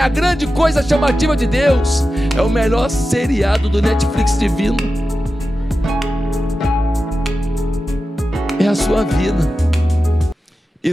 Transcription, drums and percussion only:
0.01 cabasa
0.15 cabasa
0.31 kick, cabasa
0.46 cabasa
0.76 kick, cabasa
0.93 cabasa
1.08 finger snap, cabasa
1.38 cabasa
1.55 cabasa
1.69 kick, cabasa
2.00 cabasa
2.17 cabasa
2.31 finger snap, cabasa
2.48 cabasa
2.62 cabasa
2.79 cabasa
2.93 cabasa
3.24 kick, cabasa
3.40 kick, cabasa
3.55 finger snap, cabasa
3.86 cabasa
4.03 cabasa
4.16 kick, cabasa
4.48 cabasa
4.64 cabasa
4.79 finger snap, cabasa
4.95 cabasa
5.10 cabasa
5.25 kick, cabasa
5.40 cabasa
5.71 kick, cabasa
5.88 cabasa
6.02 finger snap, cabasa
6.33 cabasa
6.50 cabasa
6.64 kick, cabasa
6.95 cabasa
7.12 cabasa
7.26 finger snap, cabasa
7.43 cabasa
7.57 cabasa
7.73 cabasa
7.88 cabasa
8.18 kick, cabasa
8.35 kick, cabasa
8.49 finger snap, cabasa
8.81 cabasa
8.97 cabasa
9.11 kick, open hi-hat, cabasa
9.42 cabasa
9.59 open hi-hat, cabasa
9.73 finger snap, open hi-hat, cabasa
9.90 open hi-hat, cabasa
10.04 cabasa
10.21 kick, open hi-hat, cabasa

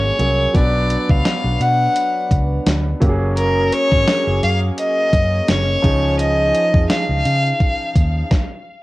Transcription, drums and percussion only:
0.19 closed hi-hat
0.55 kick, closed hi-hat
0.90 closed hi-hat
1.09 kick
1.25 snare, closed hi-hat
1.61 closed hi-hat
1.96 closed hi-hat
2.31 kick, closed hi-hat
2.66 snare, closed hi-hat
3.02 kick, closed hi-hat
3.37 closed hi-hat
3.72 closed hi-hat
3.92 kick
4.08 snare, closed hi-hat
4.43 closed hi-hat
4.78 closed hi-hat
5.13 kick, closed hi-hat
5.48 snare, closed hi-hat
5.84 kick, closed hi-hat
6.19 closed hi-hat
6.55 closed hi-hat
6.74 kick
6.90 snare, closed hi-hat
7.25 closed hi-hat
7.60 kick, closed hi-hat
7.96 kick, closed hi-hat
8.31 kick, snare

